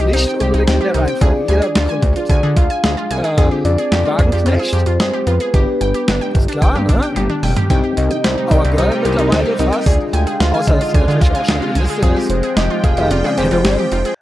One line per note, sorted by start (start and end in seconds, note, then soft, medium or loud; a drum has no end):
0.00 0.12 C2 loud
0.00 0.64 C4 medium
0.00 0.64 D#4 medium
0.00 0.12 G4 medium
0.00 0.64 G4 medium
0.00 0.15 D#5 loud
0.00 closed hi-hat medium
0.13 0.26 C2 loud
0.13 0.26 D#4 loud
0.13 0.67 C5 medium
0.13 closed hi-hat medium
0.27 0.39 G5 medium
0.40 0.53 C2 loud
0.40 0.53 G4 medium
0.40 closed hi-hat medium
0.54 0.66 C2 medium
0.54 0.66 D#4 medium
0.54 closed hi-hat medium
0.67 0.80 D2 loud
0.67 1.22 C4 medium
0.67 1.22 D#4 soft
0.67 1.22 G4 medium
0.67 1.23 C5 medium
0.67 0.80 G5 medium
0.67 snare loud
0.67 closed hi-hat medium
0.81 0.93 G4 medium
0.94 1.07 C2 medium
0.94 1.07 D#4 medium
0.94 closed hi-hat medium
1.08 1.20 G5 medium
1.08 closed hi-hat medium
1.21 1.34 D2 loud
1.21 3.34 D4 medium
1.21 3.34 F4 medium
1.21 1.34 G#4 loud
1.21 3.34 G#4 medium
1.21 2.29 D5 loud
1.21 kick loud
1.21 closed hi-hat medium
1.48 1.61 D2 loud
1.48 1.61 G#5 medium
1.48 closed hi-hat medium
1.62 1.74 G#4 medium
1.62 closed hi-hat medium
1.75 1.88 D2 loud
1.75 1.88 F4 medium
1.75 snare loud
1.75 closed hi-hat medium
1.89 2.01 G#5 medium
2.02 2.15 D2 loud
2.02 kick loud
2.02 closed hi-hat medium
2.16 2.28 F4 medium
2.16 closed hi-hat medium
2.29 2.42 D2 loud
2.29 2.58 D5 loud
2.29 2.42 G#5 loud
2.29 kick loud
2.29 closed hi-hat medium
2.43 2.55 D3 loud
2.43 2.56 G#4 medium
2.57 2.69 D2 loud
2.57 2.69 F4 medium
2.57 3.11 F5 loud
2.57 kick loud
2.57 closed hi-hat medium
2.70 2.83 G#5 medium
2.70 closed hi-hat medium
2.84 2.96 D2 medium
2.84 2.96 G#4 medium
2.84 snare loud
2.84 closed hi-hat medium
2.97 3.10 F4 medium
3.11 3.23 C2 medium
3.11 3.23 G#5 medium
3.11 closed hi-hat medium
3.24 3.37 G#4 medium
3.24 closed hi-hat medium
3.38 3.50 F2 loud
3.38 5.50 C4 medium
3.38 5.50 F4 medium
3.38 3.50 G#4 loud
3.38 5.50 G#4 medium
3.38 kick loud
3.38 closed hi-hat medium
3.51 3.64 G4 medium
3.65 3.77 F2 loud
3.65 4.48 D5 loud
3.65 closed hi-hat medium
3.78 3.91 G#4 medium
3.78 closed hi-hat medium
3.92 4.04 F2 loud
3.92 4.04 G4 loud
3.92 snare loud
3.92 closed hi-hat medium
4.05 4.18 F4 medium
4.19 4.31 F2 loud
4.19 4.31 G#4 medium
4.19 kick loud
4.19 closed hi-hat medium
4.32 4.45 F2 loud
4.32 4.45 G4 medium
4.32 closed hi-hat medium
4.46 4.58 F2 loud
4.46 4.58 F4 loud
4.46 4.99 C5 loud
4.46 closed hi-hat medium
4.59 4.72 G#4 medium
4.73 4.85 F2 loud
4.73 4.85 G4 medium
4.73 closed hi-hat medium
4.86 4.99 F2 medium
4.86 4.99 F4 medium
4.86 closed hi-hat medium
5.00 5.12 G2 medium
5.00 5.12 G#4 medium
5.00 5.28 C5 loud
5.00 snare loud
5.00 closed hi-hat medium
5.13 5.26 G4 medium
5.27 5.39 F2 loud
5.27 5.39 F4 medium
5.27 6.89 B4 loud
5.27 closed hi-hat medium
5.40 5.53 G#4 medium
5.40 closed hi-hat medium
5.54 5.66 G1 loud
5.54 7.66 B3 medium
5.54 7.66 D4 medium
5.54 7.66 G4 medium
5.54 5.66 G4 loud
5.54 kick loud
5.54 closed hi-hat medium
5.81 5.93 G1 loud
5.81 5.93 G5 medium
5.81 closed hi-hat medium
5.94 6.07 G4 medium
5.94 closed hi-hat medium
6.08 6.20 G1 loud
6.08 6.20 D4 medium
6.08 snare loud
6.08 closed hi-hat medium
6.21 6.34 G5 medium
6.35 6.47 G1 loud
6.35 kick loud
6.35 closed hi-hat medium
6.48 6.61 D4 medium
6.48 closed hi-hat medium
6.62 6.74 G1 loud
6.62 6.74 G5 loud
6.62 kick loud
6.62 closed hi-hat medium
6.75 6.88 G2 loud
6.75 6.88 G4 medium
6.89 7.01 G1 loud
6.89 7.01 D4 medium
6.89 kick loud
6.89 closed hi-hat medium
7.03 7.15 G5 medium
7.03 closed hi-hat medium
7.16 7.28 G1 medium
7.16 7.28 G4 medium
7.16 closed hi-hat medium
7.16 high tom medium
7.30 7.42 D4 medium
7.30 mid tom medium
7.43 7.55 F1 medium
7.43 7.56 G5 medium
7.43 mid tom loud
7.43 open hi-hat medium
7.56 7.69 G4 medium
7.56 closed hi-hat medium
7.56 floor tom loud
7.70 7.82 C2 loud
7.70 9.84 C3 medium
7.70 9.84 G3 medium
7.70 9.56 C4 medium
7.70 9.84 D#4 medium
7.70 9.56 D#4 medium
7.70 9.56 G4 medium
7.70 7.82 G5 loud
7.70 kick loud
7.70 closed hi-hat medium
7.84 7.96 G4 medium
7.97 8.09 C2 loud
7.97 8.26 D#5 medium
7.97 closed hi-hat medium
8.11 8.23 G5 medium
8.11 closed hi-hat medium
8.24 8.36 C2 loud
8.24 8.37 G4 loud
8.24 8.53 C5 medium
8.24 snare loud
8.24 closed hi-hat medium
8.38 8.50 D#4 medium
8.51 8.63 C2 loud
8.51 8.79 D5 loud
8.51 8.64 G5 medium
8.51 kick loud
8.51 closed hi-hat medium
8.64 8.77 C2 loud
8.64 8.77 G4 medium
8.64 closed hi-hat medium
8.78 8.90 C2 loud
8.78 8.91 D#4 loud
8.78 9.06 C5 loud
8.78 closed hi-hat medium
8.92 9.04 G5 medium
9.05 9.17 C2 loud
9.05 9.18 G4 medium
9.05 9.33 A#4 medium
9.05 closed hi-hat medium
9.18 9.31 C2 loud
9.18 9.31 D#4 medium
9.18 closed hi-hat medium
9.32 9.44 D2 loud
9.32 9.58 C5 loud
9.32 9.45 G5 medium
9.32 snare loud
9.32 closed hi-hat medium
9.46 9.58 G4 medium
9.59 9.71 C2 medium
9.59 9.86 C4 medium
9.59 9.72 D#4 medium
9.59 9.86 D#4 soft
9.59 9.86 A#4 medium
9.59 9.84 D#5 loud
9.59 closed hi-hat medium
9.73 9.85 G5 medium
9.73 closed hi-hat medium
9.86 9.98 D2 loud
9.86 12.00 D3 medium
9.86 14.14 G#3 medium
9.86 11.99 D4 medium
9.86 12.00 F4 loud
9.86 11.99 F4 medium
9.86 9.99 G#4 loud
9.86 11.99 G#4 medium
9.86 9.98 D5 loud
9.86 kick loud
9.86 closed hi-hat medium
10.13 10.25 D2 loud
10.13 10.42 G5 loud
10.13 10.26 G#5 medium
10.13 closed hi-hat medium
10.27 10.39 G#4 medium
10.27 closed hi-hat medium
10.40 10.53 D2 medium
10.40 10.53 F4 loud
10.40 10.68 F5 loud
10.40 snare loud
10.40 closed hi-hat medium
10.54 10.66 G#5 medium
10.67 10.80 D2 loud
10.67 10.96 D#5 loud
10.67 kick loud
10.67 closed hi-hat medium
10.81 10.93 F4 medium
10.81 closed hi-hat medium
10.94 11.07 D2 loud
10.94 11.23 D5 loud
10.94 11.07 G#5 loud
10.94 kick loud
10.94 closed hi-hat medium
11.08 11.20 D3 loud
11.08 11.20 G#4 medium
11.21 11.34 D2 loud
11.21 11.34 F4 medium
11.21 11.75 F5 loud
11.21 kick loud
11.21 closed hi-hat medium
11.35 11.47 G#5 medium
11.35 closed hi-hat medium
11.48 11.61 D2 loud
11.48 11.61 G#4 medium
11.48 snare loud
11.48 closed hi-hat medium
11.62 11.74 F4 medium
11.75 11.88 C2 medium
11.75 11.88 G#5 medium
11.75 closed hi-hat medium
11.89 12.02 G#4 medium
11.89 closed hi-hat medium
12.02 12.15 F1 loud
12.02 14.14 F3 medium
12.02 13.35 C4 medium
12.02 13.35 F4 medium
12.02 13.35 G#4 medium
12.02 12.15 G#4 loud
12.02 14.14 G5 medium
12.02 kick loud
12.02 closed hi-hat medium
12.16 12.29 G4 medium
12.29 12.42 F1 loud
12.29 12.55 C5 medium
12.29 closed hi-hat medium
12.43 12.56 G#4 medium
12.43 closed hi-hat medium
12.57 12.69 F1 loud
12.57 12.69 G4 loud
12.57 12.85 D#5 loud
12.57 snare loud
12.57 closed hi-hat medium
12.70 12.83 F4 medium
12.84 12.96 F1 loud
12.84 12.96 G#4 medium
12.84 13.12 F5 loud
12.84 kick loud
12.84 closed hi-hat medium
12.97 13.09 F1 loud
12.97 13.10 G4 medium
12.97 closed hi-hat medium
13.11 13.23 F1 loud
13.11 13.23 F4 loud
13.11 13.39 D5 loud
13.11 closed hi-hat medium
13.24 13.37 G#4 medium
13.38 13.50 F1 loud
13.38 14.14 C4 medium
13.38 14.14 F4 medium
13.38 13.50 G4 medium
13.38 14.14 G#4 medium
13.38 14.14 C5 loud
13.38 closed hi-hat medium
13.51 13.63 F1 loud
13.51 13.64 F4 medium
13.51 closed hi-hat medium
13.65 13.77 G1 loud
13.65 13.77 G#4 medium
13.65 snare loud
13.65 closed hi-hat medium
13.78 13.91 G4 medium
13.92 14.04 F1 medium
13.92 14.04 F4 medium
13.92 closed hi-hat medium
14.05 14.14 G#4 medium
14.05 closed hi-hat medium